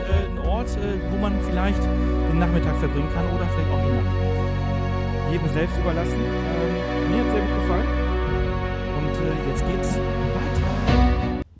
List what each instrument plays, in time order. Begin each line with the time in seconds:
Already playing: sub bass F#1, analog synth pad F#3 A#3 F#4 C#5, viola section F#4, violin section A#4 C#5
0.11 taiko low
0.43 double bass section B1, sub bass B1, cello section B2, viola section F#3 F#4, analog synth pad F#3 B3 F#4 D5, french horn section B3 D4, violin section B4 D5, taiko, impact
1.42 taiko
3.05 sub bass F#1, double bass section F#1, cello section F#2, french horn section A#3 C#4, analog synth pad A#3 C#5, violin section A#4 C#5
5.66 sub bass B1, double bass section B1, cello section B2, analog synth pad F#3 B3 F#4 D5, viola section F#3 F#4, french horn section B3 D4, violin section B4 D5, taiko, riser
8.27 sub bass F#1, double bass section F#1, cello section F#2, french horn section A#3 C#4, analog synth pad A#3 C#5, violin section A#4 C#5, taiko
9.57 taiko
9.90 taiko high
10.23 taiko mid
10.56 taiko low
10.87 double bass section B1, sub bass B1, cello section B2, french horn section F#3 D4, analog synth pad F#3 B3 F#4 D5, viola section B3, violin section F#4 D5, taiko, sub drop
11.20 double bass section B1, cello section B2, viola section B3, violin section F#4 D5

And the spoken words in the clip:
äh, ein Ort, äh, wo man vielleicht den Nachmittag verbringen kann oder vielleicht auch die Nacht. Jedem selbst überlassen. Ähm, mir hat sehr gut gefallen. Und äh, jetzt geht's weiter.